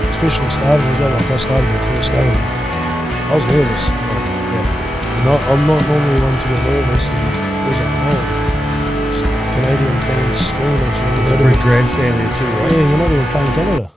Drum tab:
CC |------|------|------|x-----|
RD |xxxxxx|xxxxxx|xxxxxx|-xxxxx|
SD |---o--|---o--|---o--|---o--|
BD |o---o-|o---o-|o---o-|o---o-|

CC |------|------|
RD |xxxxxx|xxxxxx|
SD |---o--|---o--|
BD |o---o-|o---o-|